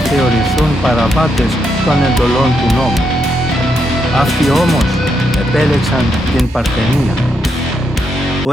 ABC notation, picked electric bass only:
X:1
M:4/4
L:1/8
Q:1/4=114
K:Edor
V:1 name="Picked electric bass" clef=bass
B,,,, B,,,, B,,,, B,,,, B,,,, B,,,, B,,,, F,,, | E,,, E,,, E,,, E,,, E,,, B,,,, E,,, C,,, | B,,,, B,,,, B,,,, B,,,, B,,,, B,,,, B,,,, B,,,, | z B,,,, B,,,, B,,,, E,,, B,,,, F,,,2 |]